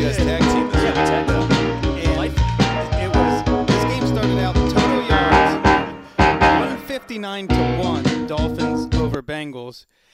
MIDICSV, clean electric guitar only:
0, 0, Header, 1, 2, 480
1, 0, Start_track
1, 0, Tempo, 545951
1, 838, Time_signature, 4, 2, 24, 8
1, 8041, End_track
2, 0, Start_track
2, 0, Title_t, "Clean electric guitar"
2, 0, Program_c, 0, 27
2, 355, Note_on_c, 0, 59, 98
2, 361, Note_on_c, 0, 63, 90
2, 367, Note_on_c, 0, 68, 88
2, 371, Note_on_c, 0, 71, 101
2, 509, Note_off_c, 0, 59, 0
2, 512, Note_off_c, 0, 63, 0
2, 515, Note_off_c, 0, 68, 0
2, 517, Note_off_c, 0, 71, 0
2, 1313, Note_on_c, 0, 58, 93
2, 1319, Note_on_c, 0, 61, 77
2, 1323, Note_on_c, 0, 67, 88
2, 1328, Note_on_c, 0, 70, 95
2, 1468, Note_off_c, 0, 58, 0
2, 1472, Note_off_c, 0, 61, 0
2, 1474, Note_off_c, 0, 67, 0
2, 1476, Note_off_c, 0, 70, 0
2, 2274, Note_on_c, 0, 58, 84
2, 2280, Note_on_c, 0, 61, 97
2, 2285, Note_on_c, 0, 67, 100
2, 2292, Note_on_c, 0, 70, 99
2, 2429, Note_off_c, 0, 58, 0
2, 2432, Note_off_c, 0, 61, 0
2, 2435, Note_off_c, 0, 67, 0
2, 2438, Note_off_c, 0, 70, 0
2, 3236, Note_on_c, 0, 59, 81
2, 3242, Note_on_c, 0, 63, 91
2, 3247, Note_on_c, 0, 68, 89
2, 3251, Note_on_c, 0, 71, 86
2, 3389, Note_off_c, 0, 59, 0
2, 3392, Note_off_c, 0, 63, 0
2, 3395, Note_off_c, 0, 68, 0
2, 3397, Note_off_c, 0, 71, 0
2, 4187, Note_on_c, 0, 59, 83
2, 4194, Note_on_c, 0, 63, 92
2, 4200, Note_on_c, 0, 68, 102
2, 4205, Note_on_c, 0, 71, 105
2, 4345, Note_off_c, 0, 59, 0
2, 4348, Note_off_c, 0, 63, 0
2, 4351, Note_off_c, 0, 68, 0
2, 4354, Note_off_c, 0, 71, 0
2, 4666, Note_on_c, 0, 55, 98
2, 4673, Note_on_c, 0, 61, 104
2, 4678, Note_on_c, 0, 63, 102
2, 4683, Note_on_c, 0, 70, 106
2, 4867, Note_off_c, 0, 55, 0
2, 4871, Note_off_c, 0, 61, 0
2, 4874, Note_off_c, 0, 63, 0
2, 4877, Note_off_c, 0, 70, 0
2, 4956, Note_on_c, 0, 55, 106
2, 4965, Note_on_c, 0, 61, 105
2, 4970, Note_on_c, 0, 63, 101
2, 4975, Note_on_c, 0, 70, 96
2, 5090, Note_off_c, 0, 55, 0
2, 5094, Note_off_c, 0, 61, 0
2, 5097, Note_off_c, 0, 63, 0
2, 5100, Note_off_c, 0, 70, 0
2, 5437, Note_on_c, 0, 55, 93
2, 5443, Note_on_c, 0, 61, 99
2, 5450, Note_on_c, 0, 63, 97
2, 5454, Note_on_c, 0, 70, 94
2, 5570, Note_off_c, 0, 55, 0
2, 5573, Note_off_c, 0, 61, 0
2, 5577, Note_off_c, 0, 63, 0
2, 5579, Note_off_c, 0, 70, 0
2, 5629, Note_on_c, 0, 55, 104
2, 5635, Note_on_c, 0, 61, 106
2, 5639, Note_on_c, 0, 63, 106
2, 5645, Note_on_c, 0, 70, 104
2, 5828, Note_off_c, 0, 55, 0
2, 5832, Note_off_c, 0, 61, 0
2, 5834, Note_off_c, 0, 63, 0
2, 5838, Note_off_c, 0, 70, 0
2, 8041, End_track
0, 0, End_of_file